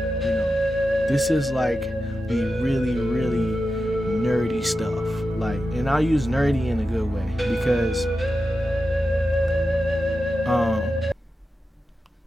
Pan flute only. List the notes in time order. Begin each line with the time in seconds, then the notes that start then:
Already playing: C#5
0.20 C#5
2.29 B4
2.86 B4
2.95 A4
7.38 B4
8.18 C#5
11.01 C#5